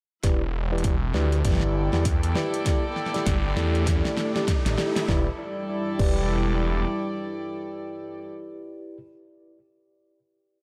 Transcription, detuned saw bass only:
0.24 1.13 E1 medium
1.14 1.43 D2 loud
1.45 1.90 G1 medium
1.93 2.21 E2 medium
2.23 2.34 E2 medium
3.27 3.55 G1 loud
3.57 4.02 E2 loud
4.66 4.76 A1 medium
5.08 5.28 E1 loud
5.99 6.86 E1 loud

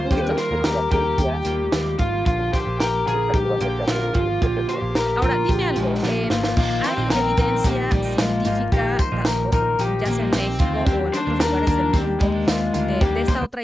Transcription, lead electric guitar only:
0.00 0.37 C5 medium
0.38 0.65 A#4 medium
0.65 0.90 G4 medium
0.92 1.99 G4 medium
1.99 2.25 F4 medium
2.26 2.53 F4 medium
2.53 2.79 G4 medium
2.80 3.07 G4 medium
3.07 3.32 G#4 medium
3.34 3.60 G4 medium
3.62 3.89 G4 medium
3.88 4.16 A#4 medium
4.15 4.41 F4 medium
4.43 4.69 F4 medium
4.69 5.19 G4 medium
5.22 5.99 F4 medium
5.78 6.02 G#3 medium
6.04 6.57 A#3 medium
6.58 6.85 A#3 loud
6.84 7.09 C4 loud
7.10 7.66 C4 loud
7.64 7.72 A#3 loud
7.92 8.19 G3 medium
8.19 8.56 G#3 medium
10.08 10.35 A#3 medium
10.35 10.86 C4 medium
10.87 10.94 C4 medium
11.14 11.38 D4 loud
11.40 11.93 D4 loud
11.94 12.01 C4 loud
12.20 13.01 G#3 loud
13.01 13.27 A#3 loud
13.28 13.35 A#3 loud

